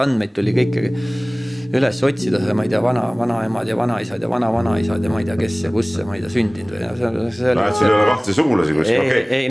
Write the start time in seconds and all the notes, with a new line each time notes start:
0.42 B2 F#3
0.48 C#4 D4
0.54 A4
2.19 F#3 B3 C#4 F#4
4.56 F#2 F#3
4.61 A#3 E4
4.67 G#4
7.70 G#4